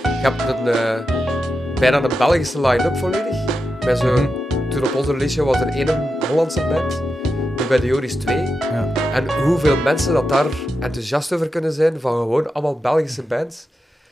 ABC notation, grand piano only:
X:1
M:4/4
L:1/16
Q:"Swing 16ths" 1/4=88
K:E
V:1 name="Grand piano"
f2 e4 d c6 z3 | f2 e4 d c6 z3 | f2 e4 d c6 z3 | f2 e2 d2 c8 z2 |]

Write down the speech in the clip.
Je hebt een... eh, bijna een Belgische line-up volledig. Met zo, Mhm. Toen op onze release was er één Hollandse band. Nu bij de Joris twee. Ja. En hoeveel mensen dat daar enthousiast over kunnen zijn van gewoon allemaal Belgische bands.